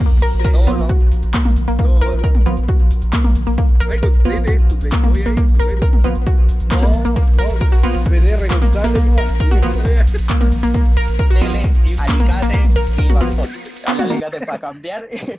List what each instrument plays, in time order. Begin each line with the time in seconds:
0.00 sub drop
0.11 sub bass A#1, closed hi-hat, shaker
0.22 sub bass A#1, synth arpeggio sound A#4, open hi-hat, shaker
0.33 sub bass A#1, closed hi-hat, shaker
0.45 synth arpeggio sound A#4, kick, closed hi-hat, shaker
0.56 sub bass A#1, closed hi-hat, shaker
0.67 sub bass A#1, synth stab F3 A#3 F4, synth arpeggio sound B3, open hi-hat, shaker
0.78 sub bass A#1, closed hi-hat, shaker
0.89 synth arpeggio sound F#4, kick, closed hi-hat, shaker
1.01 sub bass A#1, closed hi-hat, shaker
1.12 sub bass A#1, open hi-hat, shaker
1.23 sub bass A#1, closed hi-hat, shaker
1.34 synth arpeggio sound A#3, kick, clap, closed hi-hat, shaker
1.45 sub bass A#1, synth arpeggio sound A#3, closed hi-hat, mid tom, shaker
1.51 closed hi-hat
1.57 sub bass A#1, open hi-hat, shaker
1.68 sub bass A#1, synth arpeggio sound A#3, closed hi-hat, shaker
1.79 synth arpeggio sound A#3, kick, closed hi-hat, shaker
1.90 sub bass A#1, closed hi-hat, shaker
2.01 sub bass A#1, synth arpeggio sound A#4, open hi-hat, shaker
2.12 sub bass A#1, closed hi-hat, shaker
2.24 synth arpeggio sound A#4, kick, closed hi-hat, shaker
2.35 sub bass A#1, closed hi-hat, mid tom, shaker
2.46 sub bass A#1, synth stab F3 A#3 F4, synth arpeggio sound B3, open hi-hat, shaker
2.57 sub bass A#1, closed hi-hat, shaker
2.68 synth arpeggio sound F#4, kick, closed hi-hat, shaker
2.80 sub bass A#1, closed hi-hat, shaker
2.91 sub bass A#1, open hi-hat, shaker
3.02 sub bass A#1, closed hi-hat, shaker
3.13 synth arpeggio sound A#3, kick, clap, closed hi-hat, shaker
3.24 sub bass A#1, synth arpeggio sound A#3, closed hi-hat, mid tom, shaker
3.30 closed hi-hat
3.36 sub bass A#1, open hi-hat, shaker
3.47 sub bass A#1, synth arpeggio sound A#3, closed hi-hat, shaker
3.58 synth arpeggio sound A#3, kick, closed hi-hat, shaker
3.69 sub bass A#1, closed hi-hat, shaker
3.80 sub bass A#1, synth arpeggio sound A#4, open hi-hat, shaker
3.91 sub bass A#1, closed hi-hat, shaker
4.03 synth arpeggio sound A#4, kick, closed hi-hat, shaker
4.14 sub bass A#1, closed hi-hat, shaker
4.25 sub bass A#1, synth stab F3 A#3 F4, synth arpeggio sound B3, open hi-hat, shaker
4.36 sub bass A#1, closed hi-hat, shaker
4.48 synth arpeggio sound F#4, kick, closed hi-hat, shaker
4.59 sub bass A#1, closed hi-hat, shaker
4.70 sub bass A#1, open hi-hat, shaker
4.81 sub bass A#1, closed hi-hat, shaker
4.92 synth arpeggio sound A#3, kick, clap, closed hi-hat, shaker
5.04 sub bass A#1, synth arpeggio sound A#3, closed hi-hat, mid tom, shaker
5.09 closed hi-hat
5.15 sub bass A#1, open hi-hat, shaker
5.26 sub bass A#1, synth arpeggio sound A#3, closed hi-hat, shaker
5.37 synth arpeggio sound A#3, kick, closed hi-hat, shaker
5.48 sub bass A#1, closed hi-hat, shaker
5.59 sub bass A#1, synth arpeggio sound A#4, open hi-hat, shaker
5.71 sub bass A#1, closed hi-hat, shaker
5.82 synth arpeggio sound A#4, kick, closed hi-hat, shaker
5.93 sub bass A#1, closed hi-hat, mid tom, shaker
6.04 sub bass A#1, synth stab F3 A#3 F4, synth arpeggio sound B3, open hi-hat, shaker
6.15 sub bass A#1, closed hi-hat, shaker
6.27 synth arpeggio sound F#4, kick, closed hi-hat, shaker
6.38 sub bass A#1, closed hi-hat, shaker
6.49 sub bass A#1, open hi-hat, shaker
6.60 sub bass A#1, closed hi-hat, shaker
6.71 synth arpeggio sound A#3, kick, clap, closed hi-hat, shaker
6.83 sub bass A#1, synth arpeggio sound A#3, closed hi-hat, mid tom, shaker
6.88 closed hi-hat
6.94 sub bass A#1, open hi-hat, shaker
7.05 sub bass A#1, synth arpeggio sound A#3, closed hi-hat, shaker
7.16 synth arpeggio sound A#3, kick, closed hi-hat, ride, shaker
7.27 sub bass A#1, closed hi-hat, ride, shaker
7.39 sub bass A#1, synth arpeggio sound A#4, open hi-hat, ride, shaker
7.50 sub bass A#1, closed hi-hat, ride, shaker
7.61 synth arpeggio sound A#4, kick, closed hi-hat, ride, shaker
7.72 sub bass A#1, synth arpeggio sound F#4, closed hi-hat, ride, shaker
7.83 sub bass A#1, synth stab F3 A#3 F4, synth arpeggio sound B3, open hi-hat, ride, shaker
7.95 sub bass A#1, closed hi-hat, ride, shaker
8.06 kick, closed hi-hat, ride, shaker
8.17 sub bass A#1, closed hi-hat, ride, shaker
8.28 sub bass A#1, open hi-hat, ride, shaker
8.39 sub bass A#1, closed hi-hat, ride, shaker
8.51 synth arpeggio sound A#3, kick, clap, closed hi-hat, ride, shaker
8.62 sub bass A#1, synth arpeggio sound A#3, closed hi-hat, mid tom, ride, shaker
8.67 closed hi-hat
8.73 sub bass A#1, open hi-hat, ride, shaker
8.84 sub bass A#1, synth arpeggio sound A#3, closed hi-hat, ride, shaker
8.95 synth arpeggio sound A#3, kick, closed hi-hat, ride, shaker
9.06 sub bass A#1, closed hi-hat, ride, shaker
9.18 sub bass A#1, synth arpeggio sound A#4, open hi-hat, ride, shaker
9.29 sub bass A#1, closed hi-hat, ride, shaker
9.40 synth arpeggio sound A#4, kick, closed hi-hat, ride, shaker
9.51 sub bass A#1, synth arpeggio sound F#4, closed hi-hat, mid tom, ride, shaker
9.63 sub bass A#1, synth stab F3 A#3 F4, synth arpeggio sound B3, open hi-hat, ride, shaker
9.74 sub bass A#1, closed hi-hat, ride, shaker
9.85 kick, closed hi-hat, ride, shaker
9.96 sub bass A#1, closed hi-hat, ride, shaker
10.07 sub bass A#1, open hi-hat, ride, shaker
10.19 sub bass A#1, closed hi-hat, ride, shaker
10.30 synth arpeggio sound A#3, kick, clap, closed hi-hat, ride, shaker
10.41 sub bass A#1, synth arpeggio sound A#3, closed hi-hat, mid tom, ride, shaker
10.46 closed hi-hat
10.52 sub bass A#1, open hi-hat, ride, shaker
10.63 sub bass A#1, synth arpeggio sound A#3, closed hi-hat, ride, shaker
10.74 synth arpeggio sound A#3, kick, closed hi-hat, ride, shaker
10.86 sub bass A#1, closed hi-hat, ride, shaker
10.97 sub bass A#1, synth arpeggio sound A#4, open hi-hat, ride, shaker
11.08 sub bass A#1, closed hi-hat, ride, shaker
11.19 synth arpeggio sound A#4, kick, closed hi-hat, ride, shaker
11.30 sub bass A#1, synth arpeggio sound F#4, closed hi-hat, ride, shaker
11.42 sub bass A#1, synth stab F3 A#3 F4, synth arpeggio sound B3, open hi-hat, ride, shaker
11.53 sub bass A#1, closed hi-hat, ride, shaker
11.64 kick, closed hi-hat, ride, shaker
11.75 sub bass A#1, closed hi-hat, ride, shaker
11.86 sub bass A#1, open hi-hat, ride, shaker
11.98 sub bass A#1, closed hi-hat, ride, shaker
12.09 synth arpeggio sound A#3, kick, clap, closed hi-hat, ride, shaker
12.20 sub bass A#1, synth arpeggio sound A#3, closed hi-hat, mid tom, ride, shaker
12.25 closed hi-hat
12.31 sub bass A#1, open hi-hat, ride, shaker
12.42 sub bass A#1, synth arpeggio sound A#3, closed hi-hat, ride, shaker
12.53 synth arpeggio sound A#3, kick, closed hi-hat, ride, shaker
12.65 sub bass A#1, closed hi-hat, mid tom, ride, shaker
12.76 sub bass A#1, synth arpeggio sound A#4, open hi-hat, ride, shaker
12.87 sub bass A#1, closed hi-hat, ride, shaker
12.98 synth arpeggio sound A#4, kick, closed hi-hat, ride, shaker
13.09 sub bass A#1, synth arpeggio sound F#4, closed hi-hat, mid tom, ride, shaker
13.21 sub bass A#1, synth stab F3 A#3 F4, synth arpeggio sound B3, open hi-hat, ride, shaker
13.32 sub bass A#1, closed hi-hat, ride, shaker
13.43 closed hi-hat, ride, shaker
13.54 closed hi-hat, ride, shaker
13.65 open hi-hat, ride, shaker
13.77 closed hi-hat, ride, shaker
13.88 synth arpeggio sound B3, clap, closed hi-hat, ride, shaker
13.99 synth arpeggio sound F#4, closed hi-hat, mid tom, ride, shaker
14.05 closed hi-hat
14.10 synth arpeggio sound A#3, open hi-hat, high tom, ride, shaker